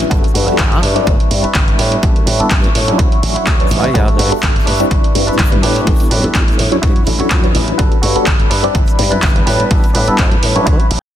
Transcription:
Already playing: E5 C#6
0.00 closed hi-hat
0.10 G1 G3 B3 D4 F#4 A4 B4, kick, closed hi-hat
0.24 closed hi-hat
0.34 G2 F#4 A4 B4, open hi-hat
0.47 G3 B3 D4 F#4 A4, muted slap bass stroke, closed hi-hat
0.58 G1, kick, clap, closed hi-hat
0.72 closed hi-hat
0.82 G2 D4 E4 B4, open hi-hat
0.95 G3 C4 D4 E4 D5, closed hi-hat
1.07 G1, kick, closed hi-hat
1.20 closed hi-hat
1.30 G2 G3 C4 D4 E4 B4, open hi-hat
1.43 D4 E4 B4, muted slap bass stroke, closed hi-hat
1.54 G1, kick, clap, closed hi-hat
1.67 G3 B3 D4 E4 B4, closed hi-hat
1.78 A2 D4 G4 B4, open hi-hat
1.92 closed hi-hat
2.03 A1 G3 B3 D4 E4 A4, kick, closed hi-hat
2.16 closed hi-hat
2.26 A2 D4 G4 B4, open hi-hat
2.39 G3 B3 D4 E4 A4, muted slap bass stroke, closed hi-hat
2.50 A1, kick, clap, closed hi-hat
2.64 closed hi-hat
2.74 A2, muted clean electric guitar stroke, open hi-hat
2.87 F#3 C#4 D4 E4 C#5, closed hi-hat
2.98 D2 E4 F#4 C#5, kick, closed hi-hat
3.12 closed hi-hat
3.22 A1 F#3 C#4 D4 E4 A4, open hi-hat
3.35 E4 F#4 C#5, muted slap bass stroke, closed hi-hat
3.47 D2, kick, clap, closed hi-hat
3.59 F#3 C#4 D4 E4 B4, closed hi-hat
3.71 A1, open hi-hat
3.84 closed hi-hat
3.94 G1 G3 B3 D4 F#4 A4 B4, kick, closed hi-hat
4.08 closed hi-hat
4.18 G2 F#4 A4 B4, open hi-hat
4.31 G3 B3 D4 F#4 A4, muted slap bass stroke, closed hi-hat
4.43 G1, kick, clap, closed hi-hat
4.56 closed hi-hat
4.66 G2 D4 E4 B4, open hi-hat
4.79 G3 C4 D4 E4 D5, closed hi-hat
4.91 G1, kick, closed hi-hat
5.04 closed hi-hat
5.15 G2 G3 C4 D4 E4 B4, open hi-hat
5.27 D4 E4 B4, muted slap bass stroke, closed hi-hat
5.39 G1, kick, clap, closed hi-hat
5.51 G3 B3 D4 E4 B4, closed hi-hat
5.62 A2 D4 G4 B4, open hi-hat
5.76 closed hi-hat
5.87 A1 G3 B3 D4 E4 A4, kick, closed hi-hat
6.00 closed hi-hat
6.10 A2 D4 G4 B4, open hi-hat
6.23 G3 B3 D4 E4 A4, muted slap bass stroke, closed hi-hat
6.35 A1, kick, clap, closed hi-hat
6.48 closed hi-hat
6.58 A2, muted clean electric guitar stroke, open hi-hat
6.71 F#3 C#4 D4 E4 C#5, closed hi-hat
6.82 D2 E4 F#4 B4 C#5 B5, kick, closed hi-hat
6.96 closed hi-hat
7.06 A1 F#3 C#4 D4 E4 A4, open hi-hat
7.19 E4 F#4 C#5, muted slap bass stroke, closed hi-hat
7.30 D2, kick, clap, closed hi-hat
7.43 F#3 C#4 D4 E4 B4, closed hi-hat
7.55 A1, open hi-hat
7.68 closed hi-hat
7.78 G1 G3 B3 D4 F#4 A4 B4, kick, closed hi-hat
7.92 closed hi-hat
8.02 G2 F#4 A4 C#5, open hi-hat
8.15 G3 B3 D4 F#4 A4, muted slap bass stroke, closed hi-hat
8.26 G1, kick, clap, closed hi-hat
8.40 closed hi-hat
8.50 G2 D4 E4 B4, open hi-hat
8.63 G3 C4 D4 E4 D5, closed hi-hat
8.75 G1, kick, closed hi-hat
8.88 closed hi-hat
8.98 G2 G3 C4 D4 E4 B4, open hi-hat
9.11 D4 E4 B4, muted slap bass stroke, closed hi-hat
9.22 G1, kick, clap, closed hi-hat
9.35 G3 B3 D4 E4 B4, closed hi-hat
9.46 A2 D4 G4 B4, open hi-hat
9.60 closed hi-hat
9.71 A1 G3 B3 D4 E4 A4, kick, closed hi-hat
9.84 closed hi-hat
9.94 A2 D4 G4 B4, open hi-hat
10.07 G3 B3 D4 E4 A4, muted slap bass stroke, closed hi-hat
10.18 A1, kick, clap, closed hi-hat
10.32 closed hi-hat
10.42 A2, muted clean electric guitar stroke, open hi-hat
10.55 F#3 C#4 D4 E4 C#5, closed hi-hat
10.66 D2 E4 F#4 C#5, kick, closed hi-hat
10.80 closed hi-hat
10.90 A1 F#3 C#4 D4 E4 A4, open hi-hat

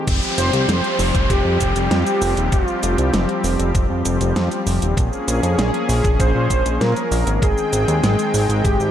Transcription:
0.07 F1 F3 G3 C4 G4, kick, closed hi-hat, crash, downlifter, cabasa
0.23 cabasa
0.38 F1 C5, closed hi-hat, cabasa
0.53 C2, closed hi-hat, cabasa
0.68 F1, snare, closed hi-hat, cabasa
0.84 closed hi-hat
0.99 F1, open hi-hat, cabasa
1.15 F1, kick, closed hi-hat, cabasa
1.30 F1 G4, kick, closed hi-hat, cabasa
1.45 F2
1.60 F1, kick, closed hi-hat, cabasa
1.76 F1, closed hi-hat, cabasa
1.91 F2 G4, snare, closed hi-hat, cabasa
2.07 closed hi-hat, cabasa
2.22 F1, open hi-hat, cabasa
2.37 D#1, closed hi-hat, cabasa
2.52 F1 F4, kick, closed hi-hat, cabasa
2.68 cabasa
2.83 F1, closed hi-hat, cabasa
2.98 C2, closed hi-hat, cabasa
3.14 F1, snare, closed hi-hat, cabasa
3.29 closed hi-hat
3.44 F1, open hi-hat, cabasa
3.59 F1, closed hi-hat, cabasa
3.75 F1, kick, closed hi-hat, cabasa
3.90 F2
4.05 F1, closed hi-hat, cabasa
4.21 F1, closed hi-hat, cabasa
4.36 F2, snare, closed hi-hat, cabasa
4.51 closed hi-hat, cabasa
4.67 F1, open hi-hat, cabasa
4.82 D#1, closed hi-hat, cabasa
4.97 A#1 A#3 C#4 G#4, kick, closed hi-hat, cabasa
5.13 cabasa
5.28 A#1, closed hi-hat, cabasa
5.43 F2, closed hi-hat, cabasa
5.58 A#1 G#4, snare, closed hi-hat, cabasa
5.74 closed hi-hat
5.89 A#1, open hi-hat, cabasa
6.04 A#1, kick, closed hi-hat, cabasa
6.19 A#1 C5, kick, closed hi-hat, cabasa
6.35 A#2
6.50 A#1, kick, closed hi-hat, cabasa
6.66 A#1, closed hi-hat, cabasa
6.81 A#2 A#4, snare, closed hi-hat, cabasa
6.96 closed hi-hat, cabasa
7.11 A#1, open hi-hat, cabasa
7.27 G#1, closed hi-hat, cabasa
7.42 G#1 D#3 G#3 C4 G#4 G5, kick, closed hi-hat, cabasa
7.58 cabasa
7.73 G#1, closed hi-hat, cabasa
7.88 D#2, closed hi-hat, cabasa
8.03 G#1, snare, closed hi-hat, cabasa
8.19 closed hi-hat, cabasa
8.34 G#1, open hi-hat, cabasa
8.49 G#1, closed hi-hat, cabasa
8.65 G#1 G4, kick, closed hi-hat, cabasa
8.80 G#1, cabasa

